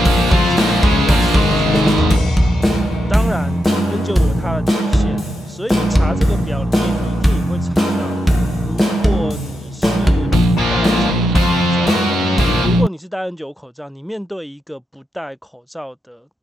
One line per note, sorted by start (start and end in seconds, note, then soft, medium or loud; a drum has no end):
0.00 0.28 A#1 medium
0.00 0.31 A#2 medium
0.00 0.30 F3 loud
0.00 0.31 A#3 medium
0.05 kick loud
0.05 open hi-hat medium
0.31 0.55 F2 medium
0.31 0.56 F3 medium
0.31 0.57 C4 medium
0.31 0.57 F4 loud
0.31 kick loud
0.57 0.81 A#1 loud
0.57 0.82 A#2 medium
0.57 0.82 F3 medium
0.57 0.83 A#3 medium
0.57 snare loud
0.57 open hi-hat medium
0.83 1.07 C#2 loud
0.83 1.08 C#3 medium
0.83 1.08 G#3 medium
0.83 1.08 C#4 medium
0.83 kick loud
1.09 1.33 A#1 loud
1.09 1.34 A#2 medium
1.09 1.34 F3 medium
1.09 1.34 A#3 loud
1.09 kick loud
1.09 open hi-hat medium
1.34 2.07 G#1 medium
1.34 2.11 G#2 medium
1.34 2.11 D#3 medium
1.34 2.11 G#3 medium
1.34 kick loud
1.60 high tom medium
1.74 snare medium
1.86 snare medium
1.98 floor tom medium
2.10 2.35 A#1 medium
2.10 kick medium
2.10 crash medium
2.37 2.84 A#1 medium
2.37 kick medium
2.62 snare loud
2.62 open hi-hat soft
2.90 3.13 A#1 medium
3.14 3.62 F2 medium
3.14 kick loud
3.14 open hi-hat soft
3.65 4.13 F#2 medium
3.65 snare loud
3.65 open hi-hat soft
4.16 4.40 A#1 medium
4.16 kick medium
4.16 open hi-hat soft
4.43 4.66 A#1 medium
4.67 snare loud
4.67 open hi-hat soft
4.93 5.17 G#2 medium
4.93 kick loud
5.18 open hi-hat soft
5.69 5.95 A#1 medium
5.69 snare loud
5.69 open hi-hat soft
5.96 6.20 F#2 medium
5.96 kick loud
6.21 6.46 A#1 medium
6.21 kick medium
6.21 open hi-hat soft
6.48 6.96 A#1 medium
6.72 snare loud
6.72 open hi-hat soft
7.00 7.23 A#1 medium
7.24 7.72 F2 medium
7.24 kick loud
7.24 open hi-hat soft
7.76 8.24 F#2 medium
7.76 snare loud
7.76 open hi-hat soft
8.27 8.51 A#1 medium
8.27 kick loud
8.27 open hi-hat soft
8.54 8.77 A#1 medium
8.78 snare loud
8.78 open hi-hat soft
9.04 9.28 G#2 medium
9.04 kick medium
9.31 open hi-hat soft
9.82 10.06 A#1 medium
9.82 snare loud
9.82 open hi-hat soft
10.07 10.31 F#2 medium
10.07 kick loud
10.33 10.57 A#1 medium
10.33 10.53 A#2 medium
10.33 10.53 F3 medium
10.33 kick medium
10.33 open hi-hat soft
10.57 11.06 A#1 medium
10.57 11.08 A#2 medium
10.57 11.08 F3 medium
10.57 11.09 A#3 medium
10.84 snare loud
10.84 open hi-hat soft
11.09 11.34 A#1 medium
11.09 11.30 A#2 medium
11.09 11.30 F3 medium
11.35 11.84 F2 medium
11.35 11.86 F3 medium
11.35 11.86 C4 loud
11.35 11.87 F4 medium
11.35 kick loud
11.35 open hi-hat soft
11.87 12.35 F#2 medium
11.87 12.38 F#3 medium
11.87 12.38 C#4 medium
11.87 12.38 F#4 loud
11.87 snare loud
11.87 open hi-hat soft
12.38 12.63 A#1 medium
12.38 12.63 A#2 medium
12.38 12.63 F3 medium
12.38 12.64 A#3 loud
12.38 kick medium
12.38 open hi-hat medium
12.64 12.87 A#1 medium
12.64 12.85 A#2 medium
12.64 12.85 F3 medium